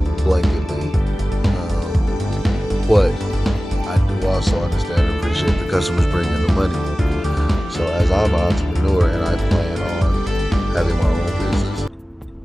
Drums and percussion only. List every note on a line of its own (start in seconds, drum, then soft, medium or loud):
0.06 closed hi-hat soft
0.18 closed hi-hat medium
0.31 closed hi-hat medium
0.43 kick loud
0.43 snare loud
0.43 closed hi-hat medium
0.69 closed hi-hat medium
0.81 closed hi-hat medium
0.94 kick loud
0.94 closed hi-hat medium
1.07 closed hi-hat soft
1.19 closed hi-hat medium
1.32 closed hi-hat soft
1.44 kick loud
1.44 snare loud
1.44 closed hi-hat medium
1.70 closed hi-hat medium
1.82 closed hi-hat soft
1.95 kick loud
1.95 closed hi-hat medium
2.07 closed hi-hat soft
2.20 closed hi-hat medium
2.33 closed hi-hat soft
2.45 kick loud
2.45 snare loud
2.45 closed hi-hat medium
2.70 closed hi-hat medium
2.83 closed hi-hat soft
2.96 kick loud
2.96 closed hi-hat medium
3.08 closed hi-hat soft
3.21 closed hi-hat medium
3.33 closed hi-hat soft
3.46 kick loud
3.46 snare loud
3.46 closed hi-hat medium
3.71 closed hi-hat medium
3.84 closed hi-hat soft
3.96 kick loud
3.96 closed hi-hat medium
4.09 closed hi-hat soft
4.22 closed hi-hat medium
4.34 closed hi-hat soft
4.47 kick loud
4.47 snare loud
4.47 closed hi-hat medium
4.72 closed hi-hat medium
4.85 closed hi-hat soft
4.97 kick loud
4.97 closed hi-hat medium
5.10 closed hi-hat soft
5.22 closed hi-hat medium
5.35 closed hi-hat soft
5.48 kick loud
5.48 snare loud
5.48 closed hi-hat medium
5.73 closed hi-hat medium
5.86 closed hi-hat soft
5.98 kick loud
5.98 closed hi-hat medium
6.11 closed hi-hat soft
6.23 closed hi-hat medium
6.36 closed hi-hat soft
6.48 kick loud
6.48 snare loud
6.48 closed hi-hat medium
6.74 closed hi-hat medium
6.86 closed hi-hat soft
6.99 kick loud
6.99 closed hi-hat medium
7.12 closed hi-hat soft
7.24 closed hi-hat medium
7.37 closed hi-hat medium
7.49 kick loud
7.49 snare loud
7.49 closed hi-hat medium
7.75 closed hi-hat medium
7.87 closed hi-hat soft
8.00 kick loud
8.00 closed hi-hat medium
8.13 closed hi-hat soft
8.25 closed hi-hat medium
8.38 closed hi-hat soft
8.50 kick loud
8.50 snare loud
8.50 closed hi-hat medium
8.76 closed hi-hat medium
8.88 closed hi-hat medium
9.01 kick loud
9.01 closed hi-hat medium
9.13 closed hi-hat soft
9.26 closed hi-hat medium
9.39 closed hi-hat medium
9.51 kick loud
9.51 snare loud
9.51 closed hi-hat medium
9.76 closed hi-hat medium
9.89 closed hi-hat medium
10.01 kick loud
10.01 closed hi-hat medium
10.14 closed hi-hat soft
10.27 closed hi-hat medium
10.39 closed hi-hat medium
10.52 kick loud
10.52 snare loud
10.52 closed hi-hat medium
10.77 closed hi-hat medium
10.90 closed hi-hat medium
11.02 kick loud
11.02 closed hi-hat medium
11.15 closed hi-hat soft
11.28 closed hi-hat medium
11.40 closed hi-hat medium
11.53 kick loud
11.53 snare loud
11.53 closed hi-hat medium
11.65 closed hi-hat soft
11.78 closed hi-hat medium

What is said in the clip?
blanketly. Um, but I do also understand and appreciate the customers bringing the money. So, as I'm an entrepreneur and I plan on having my own business,